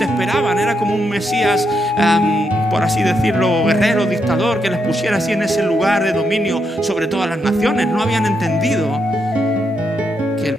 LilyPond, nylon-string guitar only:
\new Staff \with { instrumentName = "Nylon-string guitar" } { \time 3/4 \key a \lydian \tempo 4 = 70 \tuplet 3/2 { b,8 gis'8 dis'8 gis'8 dis'8 gis'8 dis'8 gis8 dis'8 } | \tuplet 3/2 { a,8 a8 <a cis'>8 b,8 gis8 <gis b>8 b,8 a8 <a b>8 } | \tuplet 3/2 { e8 gis'8 b8 gis'8 b8 gis'8 b8 gis8 b8 } | a,16 a'16 cis'16 a8 a'16 cis'16 a16 e16 a'16 cis'16 a16 | }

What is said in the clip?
esperaban, era como un Mesías, por así decirlo, guerrero, dictador, que les pusiera así en ese lugar de dominio sobre todas las naciones, no habían entendido que el